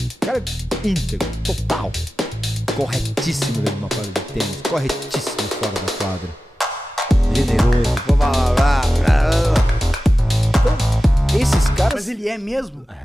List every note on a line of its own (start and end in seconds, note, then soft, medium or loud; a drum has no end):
0.10 closed hi-hat medium
0.22 kick loud
0.22 snare soft
0.22 closed hi-hat medium
0.35 0.67 E1 medium
0.35 closed hi-hat soft
0.47 open hi-hat loud
0.59 closed hi-hat medium
0.71 0.91 E1 medium
0.71 kick loud
0.71 snare medium
0.71 closed hi-hat medium
0.84 closed hi-hat soft
0.96 1.15 E1 medium
0.96 open hi-hat medium
1.09 closed hi-hat medium
1.21 1.54 A1 loud
1.21 kick loud
1.21 snare medium
1.21 closed hi-hat medium
1.33 closed hi-hat soft
1.45 open hi-hat loud
1.58 1.90 A1 medium
1.58 closed hi-hat medium
1.70 kick loud
1.70 snare medium
1.70 closed hi-hat medium
1.94 2.04 E1 medium
1.94 open hi-hat loud
2.07 closed hi-hat medium
2.19 kick loud
2.19 snare medium
2.19 closed hi-hat medium
2.31 2.64 A1 medium
2.31 closed hi-hat soft
2.43 open hi-hat loud
2.56 closed hi-hat medium
2.68 2.88 A1 medium
2.68 kick loud
2.68 snare medium
2.68 closed hi-hat medium
2.81 closed hi-hat soft
2.93 3.12 A1 medium
2.93 open hi-hat loud
3.05 closed hi-hat medium
3.17 3.50 C#2 loud
3.17 kick loud
3.17 snare medium
3.17 closed hi-hat medium
3.30 closed hi-hat soft
3.42 snare medium
3.42 open hi-hat loud
3.54 3.87 C#2 medium
3.54 closed hi-hat medium
3.66 kick loud
3.66 snare medium
3.66 closed hi-hat medium
3.91 4.01 B1 medium
3.91 snare medium
3.91 open hi-hat loud
4.04 closed hi-hat medium
4.16 kick loud
4.16 snare medium
4.16 closed hi-hat medium
4.28 4.61 C#2 medium
4.28 closed hi-hat soft
4.40 snare medium
4.40 open hi-hat loud
4.53 closed hi-hat medium
4.65 4.84 C#2 medium
4.65 kick loud
4.65 snare medium
4.65 closed hi-hat medium
4.78 closed hi-hat soft
4.89 5.09 C#2 medium
4.89 snare medium
4.89 open hi-hat loud
5.02 closed hi-hat medium
5.14 5.47 B1 loud
5.14 kick loud
5.14 snare medium
5.14 closed hi-hat medium
5.27 snare medium
5.27 closed hi-hat soft
5.39 snare medium
5.39 open hi-hat loud
5.51 5.84 B1 medium
5.51 snare medium
5.51 closed hi-hat medium
5.63 kick loud
5.63 snare loud
5.63 closed hi-hat medium
5.76 snare medium
5.88 5.98 A1 medium
5.88 snare loud
5.88 open hi-hat medium
6.00 snare medium
6.00 closed hi-hat medium
6.62 clap loud
6.99 clap medium
7.11 7.44 E1 loud
7.11 kick loud
7.11 closed hi-hat medium
7.11 ride medium
7.23 closed hi-hat soft
7.35 open hi-hat loud
7.35 ride medium
7.48 7.80 E1 medium
7.48 closed hi-hat medium
7.60 kick loud
7.60 clap loud
7.60 closed hi-hat medium
7.60 ride medium
7.73 finger snap medium
7.84 7.95 B1 medium
7.84 open hi-hat medium
7.84 ride medium
7.97 finger snap medium
7.97 closed hi-hat medium
8.09 kick loud
8.09 closed hi-hat medium
8.09 ride medium
8.22 8.54 E1 medium
8.22 clap soft
8.22 closed hi-hat soft
8.34 open hi-hat loud
8.34 ride medium
8.46 closed hi-hat medium
8.58 8.78 E1 medium
8.58 kick loud
8.58 clap loud
8.58 closed hi-hat medium
8.58 ride medium
8.71 closed hi-hat soft
8.83 9.02 E1 medium
8.83 open hi-hat medium
8.83 ride medium
8.96 closed hi-hat medium
9.07 9.40 A1 loud
9.07 kick loud
9.07 closed hi-hat medium
9.07 ride medium
9.20 closed hi-hat soft
9.32 open hi-hat loud
9.32 ride medium
9.45 9.77 A1 medium
9.45 closed hi-hat medium
9.57 kick loud
9.57 clap loud
9.57 closed hi-hat medium
9.57 ride medium
9.69 finger snap medium
9.81 9.91 E1 medium
9.81 open hi-hat medium
9.81 ride medium
9.94 finger snap medium
9.94 closed hi-hat medium
10.06 kick loud
10.06 closed hi-hat medium
10.06 ride medium
10.18 10.51 A1 medium
10.18 closed hi-hat soft
10.30 open hi-hat loud
10.30 ride medium
10.43 closed hi-hat medium
10.55 10.75 A1 medium
10.55 kick loud
10.55 clap loud
10.55 closed hi-hat medium
10.55 ride medium
10.68 clap soft
10.68 closed hi-hat soft
10.80 10.99 A1 medium
10.80 open hi-hat loud
10.80 ride medium
10.92 closed hi-hat medium
11.04 11.37 C#2 loud
11.04 kick loud
11.04 closed hi-hat medium
11.04 ride medium
11.17 closed hi-hat soft
11.29 open hi-hat loud
11.29 ride medium
11.41 11.74 C#2 medium
11.41 closed hi-hat medium
11.53 kick loud
11.53 clap loud
11.53 closed hi-hat medium
11.53 ride medium
11.66 finger snap medium
11.78 11.88 B1 medium
11.78 open hi-hat loud
11.78 ride medium
11.91 finger snap medium
11.91 closed hi-hat medium